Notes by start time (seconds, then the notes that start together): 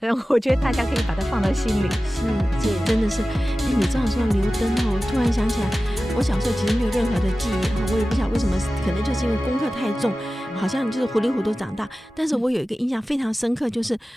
0.49 C#3 C#4 E4 G#4 E5, kick
0.62 C#4, mid tom
0.73 C#2 D#4, open hi-hat
0.81 C#5
0.86 C#2
0.97 C#4 G#5, kick, clap
1.21 C#2 C#4 E4 F#4 G#4 E5 F#5, open hi-hat
1.33 B1
1.45 C#4, kick, clap, mid tom
1.57 C#4
1.68 C#2, open hi-hat
1.81 C#2 G#4, mid tom
1.92 kick, clap
2.05 D#4
2.16 C#2 E4 E5, open hi-hat
2.28 C#2 B3
2.40 C#4 E4 G#4, kick
2.52 C#4, mid tom
2.64 F#2 D#4, open hi-hat
2.76 F#2
2.87 C#4, kick, clap
3.11 G#1 C#4 E4 G#4 E5, open hi-hat
3.24 G#1
3.35 C#4, kick
3.48 C#4
3.59 B1 C#4 C#5, open hi-hat
3.71 B1 G#4
3.83 kick, clap
3.95 D#4, mid tom
4.07 C#2, open hi-hat
4.19 C#2 B3
4.30 F#3 A3 C#4 F#4 G#4 F#5, kick, cabasa
4.43 F#4, mid tom, cabasa
4.50 C#2 A3 G#4, open hi-hat, cabasa
4.67 C#2, cabasa
4.78 F#4, kick, clap, cabasa
4.91 cabasa
5.02 C#2 A3 F#4 G#4 G#5 A5, open hi-hat, cabasa
5.14 B1, cabasa
5.26 F#4, kick, clap, mid tom, cabasa
5.38 F#4, cabasa
5.49 C#2, open hi-hat, cabasa
5.62 C#2 C#5, mid tom, cabasa
5.73 kick, clap, cabasa
5.86 G#4, cabasa
5.97 C#2 B4 B5, open hi-hat, cabasa
6.09 C#2 E4, cabasa
6.21 A3 F#4 G#4, kick, cabasa
6.33 F#4, mid tom, cabasa
6.44 F#2 G#4, open hi-hat, cabasa
6.57 F#2, cabasa
6.68 F#4, kick, clap, cabasa
6.81 cabasa
6.92 G#1 A3 F#4 G#4 A5, open hi-hat, cabasa
7.05 G#1, cabasa
7.16 F#4, kick, cabasa
7.28 F#4, cabasa
7.40 B1 C#5 C#6, open hi-hat, cabasa
7.52 B1 F#4, cabasa
7.64 kick, clap, cabasa
7.76 F#4, mid tom, cabasa
7.87 C#2, open hi-hat, cabasa
8.00 C#2 A4, cabasa
8.11 C#2 C#3 C#4 E4 G#4 C#5 D#5 C#6, kick, snare
8.19 C#5
8.26 G#5
8.35 C#2 C#4 E4 G#4 C#5 C#6, kick, crash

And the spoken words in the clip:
我觉得大家可以把它放到心里。是，这也真的是。哎，你这样说留灯哈，我突然想起来，我小时候其实没有任何的记忆哈，我也不晓得为什么，可能就是因为功课太重，好像就是糊里糊涂长大。但是我有一个印象非常深刻，就是